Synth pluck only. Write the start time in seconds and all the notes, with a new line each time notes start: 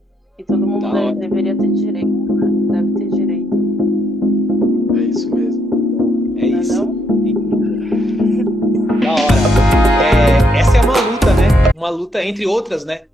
0.49 G#3 C4 D#4 F4
0.92 G#3 C4 D#4 F4
1.31 G#3 C4 D#4 F4
1.59 G#3 C4 D#4 F4
2.02 G#3 C4 D#4 F4
2.29 G#3 C4 D#4 F4
2.42 G#3 C4 D#4 F4
2.69 G#3 C4 D#4 F4
3.12 G#3 C4 D#4 F4
3.51 G#3 C4 D#4 F4
3.79 G#3 C4 D#4 F4
4.22 G#3 C4 D#4 F4
4.49 G#3 C4 D#4 F4
4.61 A#3 C4 D4 D#4 F4
4.89 A#3 C4 D4 D#4 F4
5.32 A#3 C4 D4 D#4 F4
5.72 A#3 C4 D4 D#4 F4
5.99 A#3 C4 D4 D#4 F4
6.42 A#3 C4 D4 D#4 F4
6.69 A#3 C4 D4 D#4 F4
7.09 G#3 A#3 D#4 F4
7.52 G#3 A#3 D#4 F4
7.91 G#3 A#3 D#4 F4
8.19 G#3 A#3 D#4 F4
8.62 G#3 A#3 D#4 F4
8.89 G#3 A#3 D#4 F4
9.29 G#3 C4 D#4 F4
9.72 G#3 C4 D#4 F4
10.12 G#3 C4 D#4 F4
11.22 G#3 C4 D#4 F4